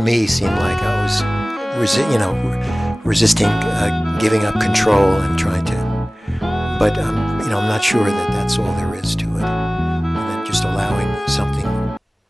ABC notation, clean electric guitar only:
X:1
M:4/4
L:1/16
Q:"Swing 16ths" 1/4=80
K:E
V:1 name="Clean electric guitar"
z2 [G,B,EG] z3 [G,B,EG] z3 [G,B,EG] z3 [G,B,EG] z | z2 [A,CEA] z3 [A,CEA] z3 [A,CEA] z3 [A,CEA] [A,CEA] | z2 [G,B,EG] z3 [G,B,EG] z3 [G,B,EG] z3 [G,B,EG] z | z2 [A,CEA] z3 [A,CEA] z3 [A,CEA] z3 [A,CEA] [A,CEA] |]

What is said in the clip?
me seemed like I was resi- you know re- resisting uh, giving up control and trying to but I'm you know I'm not sure that that's all there is to it. Mm. And that just allowing something